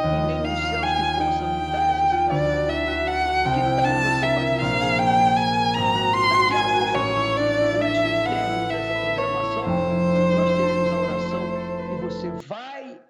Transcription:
Already playing: D#4 G4 D#5
0.04 D#2
0.24 F4
0.44 D#4 F5
0.63 F4
0.81 G4 G#5
1.01 F4
1.20 D#4 G5
1.39 F4
1.57 G4
1.76 G#4
1.94 G4
2.12 F4
2.31 D2 D5
2.49 F#4
2.68 E4 E5
2.87 F#4
3.06 A4 F#5
3.26 F#4
3.45 C2 G5
3.65 E4
3.84 D4 A5
4.05 E4
4.23 A#4 E5
4.41 E4
4.61 A#1 F5
4.81 G#4
4.99 G4 G5
5.19 G#4
5.37 A#4 G#5
5.58 G#4
5.74 G#1 A#5
5.95 F#4
6.13 F4 C6
6.34 F#4
6.53 A#4 G#5
6.74 F#4
6.95 A1 C#5
7.16 E4
7.37 D4 D5
7.61 E4
7.81 A4 E5
8.04 E4
8.26 B3 F#5
8.49 E4
8.70 A4 E5
8.95 B4
9.19 A4 C#5
9.43 E4
9.66 F1 C5
9.90 E4
10.15 D4
10.38 E4
10.62 A4
10.85 E4
11.08 A3
11.31 E4
11.55 A4
11.79 B4
12.02 A4
12.25 E4

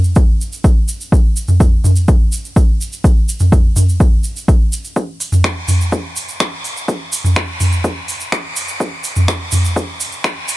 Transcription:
0.04 shaker
0.15 kick, shaker
0.41 shaker
0.52 shaker
0.64 kick, shaker
0.88 shaker
1.01 shaker
1.12 kick, shaker
1.36 shaker
1.48 mid tom, shaker
1.60 kick, shaker
1.84 mid tom, shaker
1.96 shaker
2.08 kick, shaker
2.32 shaker
2.45 shaker
2.56 kick, shaker
2.81 shaker
2.92 shaker
3.04 kick, shaker
3.29 shaker
3.39 mid tom, shaker
3.52 kick, shaker
3.76 mid tom, shaker
3.89 shaker
4.00 kick, shaker
4.23 shaker
4.36 shaker
4.48 kick, shaker
4.73 shaker
4.85 shaker
4.96 kick, shaker
5.20 open hi-hat, shaker
5.32 mid tom, shaker
5.44 finger snap, kick, shaker
5.68 mid tom, open hi-hat, shaker
5.81 shaker
5.92 kick, shaker
6.16 open hi-hat, shaker
6.28 shaker
6.40 finger snap, kick, shaker
6.64 open hi-hat, shaker
6.77 shaker
6.88 kick, shaker
7.12 open hi-hat, shaker
7.24 mid tom, shaker
7.35 finger snap, kick, shaker
7.60 mid tom, open hi-hat, shaker
7.72 shaker
7.84 kick, shaker
8.08 open hi-hat, shaker
8.20 shaker
8.32 finger snap, kick, shaker
8.56 open hi-hat, shaker
8.68 shaker
8.80 kick, shaker
9.04 open hi-hat, shaker
9.16 mid tom, shaker
9.28 finger snap, kick, shaker
9.52 mid tom, open hi-hat, shaker
9.65 shaker
9.76 kick, shaker
10.00 open hi-hat, shaker
10.12 shaker
10.24 finger snap, kick, shaker
10.48 open hi-hat, shaker

